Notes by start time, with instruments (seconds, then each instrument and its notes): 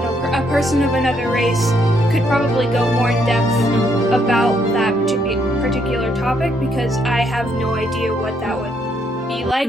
Already playing: double bass section E1, cello section E2, viola section G3 C4, bassoon A#3, clarinet G4, violin section A4 A5, flute C5, cor anglais C5
0.20 double bass section F1, cello section F2, french horn section F3 C4, viola section F3, bassoon A3, clarinet F4, violin section A4 A5, flute C5
0.47 violin section G4 G5, flute A#4
0.71 violin section A4 A5, flute C5
1.10 violin section A#4 A#5, flute D5
1.22 double bass section A1, cello section A2, french horn section F3 C4, violin section C5 C6, cor anglais C5, flute F5
1.60 violin section G4 G5, flute A#4
1.98 violin section A4 A5, flute C5
2.23 double bass section A#1, cello section A#2, french horn section F3 D4, bassoon A#3, viola section D4, violin section A4 A5, cor anglais D5, flute D5
2.48 violin section G4 G5, flute A#4
2.73 violin section A4 A5, flute D5
3.10 violin section D5 D6, flute F5
3.22 bassoon G3, viola section G3, french horn section G3 D4, clarinet G4, violin section A#4 A#5, flute D5
3.59 violin section F4, flute A4
3.63 violin section F5
3.98 violin section G4 G5, flute A#4
4.23 french horn section G3 D4, violin section G4 G5, flute A#4
4.62 violin section F4 F5, flute A4
4.75 violin section E4 E5, flute G4
5.01 violin section D4 D5, flute F4
5.27 double bass section C2, cello section C3, french horn section G3 F4, violin section D4 D5, viola section F4, flute F4, cor anglais F5
5.80 french horn section G3 F4, violin section C4 C5, flute F4
6.34 french horn section G3 E4, viola section E4, cor anglais E5
6.88 violin section A4 A5, trumpet A4, flute A5
7.14 violin section A#4 A#5, trumpet A#4, flute A#5
7.40 double bass section F1, cello section F2, trombone section C3 A3, bassoon A3, viola section A3 C4, french horn section C4 C5, clarinet F4, violin section C5 C6, cor anglais C5, trumpet C5, flute C6
8.17 violin section G4 G5, trumpet G4, flute G5
8.42 double bass section C2, cello section C2, trombone section C3 A3, bassoon A3, viola section A3 C4, french horn section C4 C5, clarinet F4, violin section A4 A5, trumpet A4, cor anglais C5, flute A5
9.18 violin section F4 F5, trumpet F4, flute F5
9.42 double bass section E1, cello section E2, trombone section C3 G3, bassoon G3, viola section G3 C4, french horn section C4 C5, violin section G4 G5, trumpet G4, clarinet G4, cor anglais C5, flute G5